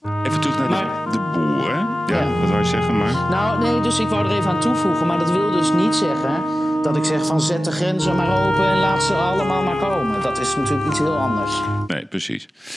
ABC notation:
X:1
M:4/4
L:1/16
Q:1/4=61
K:Ab
V:1 name="Cor anglais"
E4 F4 A4 F2 E2- | E12- E2 z2 | B6 A2 G4 F4 |]
V:2 name="Harp"
A,, E, A, B, C F C B, F,, C, G, B, C E C B, | A,, E, A, B, C E C B, C E B, E, A, E, A, E, | D,, A,, A, C D F D C D F C A,, A, A,, A, A,, |]